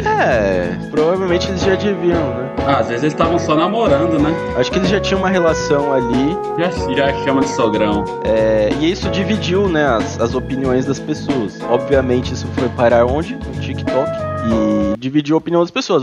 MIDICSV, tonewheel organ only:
0, 0, Header, 1, 2, 480
1, 0, Start_track
1, 0, Tempo, 645161
1, 1195, Time_signature, 4, 2, 24, 8
1, 11123, End_track
2, 0, Start_track
2, 0, Title_t, "Tonewheel organ"
2, 0, Program_c, 0, 16
2, 0, Note_on_c, 0, 52, 64
2, 0, Note_on_c, 0, 57, 58
2, 0, Note_on_c, 0, 59, 58
2, 0, Note_on_c, 0, 80, 75
2, 937, Note_off_c, 0, 80, 0
2, 956, Note_on_c, 0, 66, 76
2, 3085, Note_off_c, 0, 59, 0
2, 3086, Note_off_c, 0, 52, 0
2, 3087, Note_off_c, 0, 57, 0
2, 3094, Note_off_c, 0, 66, 0
2, 3113, Note_on_c, 0, 66, 73
2, 3114, Note_on_c, 0, 59, 58
2, 3116, Note_on_c, 0, 56, 58
2, 3117, Note_on_c, 0, 49, 64
2, 6684, Note_off_c, 0, 66, 0
2, 6685, Note_off_c, 0, 56, 0
2, 6686, Note_off_c, 0, 49, 0
2, 6715, Note_on_c, 0, 80, 72
2, 6717, Note_on_c, 0, 52, 69
2, 6717, Note_on_c, 0, 57, 64
2, 8605, Note_off_c, 0, 59, 0
2, 8635, Note_on_c, 0, 61, 62
2, 10765, Note_off_c, 0, 80, 0
2, 10766, Note_off_c, 0, 52, 0
2, 10766, Note_off_c, 0, 57, 0
2, 10773, Note_off_c, 0, 61, 0
2, 10794, Note_on_c, 0, 56, 63
2, 10796, Note_on_c, 0, 59, 56
2, 10797, Note_on_c, 0, 49, 63
2, 10798, Note_on_c, 0, 66, 75
2, 11123, Note_off_c, 0, 49, 0
2, 11123, Note_off_c, 0, 56, 0
2, 11123, Note_off_c, 0, 59, 0
2, 11123, Note_off_c, 0, 66, 0
2, 11123, End_track
0, 0, End_of_file